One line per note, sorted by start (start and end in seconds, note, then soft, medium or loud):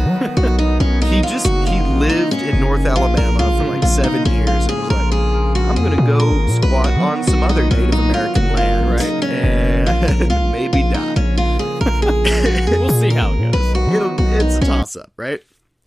0.00 1.43 D#3 medium
0.00 3.14 F#3 medium
0.00 1.43 B3 medium
0.00 3.14 D#4 medium
0.00 0.34 F#4 medium
0.05 0.15 F#3 medium
0.37 0.78 B1 loud
0.37 0.55 F#4 medium
0.59 0.77 D#4 medium
0.80 1.21 B1 loud
0.80 0.99 C#4 medium
1.02 1.20 D#4 medium
1.23 1.42 F4 medium
1.45 1.89 F#1 loud
1.45 6.59 C#3 medium
1.45 6.59 A#3 medium
1.45 1.63 F#4 medium
1.67 2.07 F4 medium
1.88 2.08 A#1 loud
2.09 2.28 D#4 medium
2.31 2.92 C#4 medium
2.53 2.97 F#1 loud
2.96 3.16 A#1 loud
2.96 3.14 F4 medium
3.17 3.41 A#1 loud
3.17 6.59 F3 medium
3.17 6.59 F4 medium
3.17 3.36 A#4 medium
3.39 3.51 C#2 loud
3.39 3.80 F4 medium
3.50 3.60 A#1 loud
3.82 4.03 A#1 loud
3.82 4.01 F4 medium
4.04 4.22 D#4 medium
4.25 4.67 A#1 loud
4.25 4.44 C#4 medium
4.47 4.65 F4 medium
4.69 4.87 G#4 medium
4.90 5.78 A#1 loud
4.90 5.09 A#4 medium
5.12 5.52 G#4 medium
5.55 5.73 F#4 medium
5.76 5.97 F2 loud
5.76 6.17 G#4 medium
5.98 6.32 A#2 loud
6.20 6.60 A#4 medium
6.30 6.48 G#1 loud
6.47 6.62 A#2 loud
6.62 6.97 B1 loud
6.62 8.34 D#3 medium
6.62 10.05 F#3 medium
6.62 8.34 B3 medium
6.62 8.34 F#4 medium
6.62 6.81 B4 medium
6.84 7.25 F#4 medium
6.95 7.05 F#3 medium
7.27 7.69 B1 loud
7.27 7.46 F#4 medium
7.49 7.68 D#4 medium
7.71 8.12 B1 loud
7.71 7.89 C#4 medium
7.92 8.11 D#4 medium
8.14 8.32 F4 medium
8.35 8.80 F#1 loud
8.35 10.06 C#3 medium
8.35 10.06 A#3 medium
8.35 8.54 F#4 loud
8.35 10.06 A#4 medium
8.57 8.98 F4 medium
8.79 8.99 A#1 loud
9.00 9.19 D#4 medium
9.22 9.83 C#4 medium
9.43 9.88 F#1 loud
9.86 10.07 A#1 loud
9.86 10.05 F4 medium
10.08 10.31 A#1 loud
10.08 13.50 C#3 medium
10.08 13.50 F3 medium
10.08 13.50 A#3 medium
10.08 13.50 F4 medium
10.08 10.26 A#4 medium
10.30 10.42 C#2 loud
10.30 10.70 F4 medium
10.40 10.51 A#1 medium
10.73 10.94 A#1 loud
10.73 10.91 F4 medium
10.94 11.13 D#4 medium
11.16 11.57 A#1 loud
11.16 11.35 C#4 medium
11.37 11.56 F4 medium
11.59 11.78 G#4 medium
11.81 12.69 A#1 loud
11.81 11.99 A#4 medium
12.02 12.43 G#4 medium
12.46 12.64 F#4 medium
12.67 12.88 F2 loud
12.67 13.08 G#4 medium
12.89 13.23 A#2 loud
13.10 13.51 A#4 medium
13.21 13.39 G#1 loud
13.37 13.53 A#2 loud
13.53 13.87 B1 loud
13.53 14.83 D#3 medium
13.53 14.83 F#3 medium
13.53 14.83 B3 medium
13.53 14.83 D#4 medium
13.53 13.72 B4 medium
13.75 14.15 F#4 medium
13.86 13.96 F#3 loud
14.18 14.60 B1 loud
14.18 14.37 F#4 medium
14.40 14.58 D#4 medium
14.61 14.83 B1 loud
14.61 14.80 C#4 medium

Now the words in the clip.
he just he lived in North Alabama for like mm-hmm. seven years and was like, I'm gonna go squat on some other Native American land, Right. and maybe die. we'll see how it goes. It'll it's a toss up, right?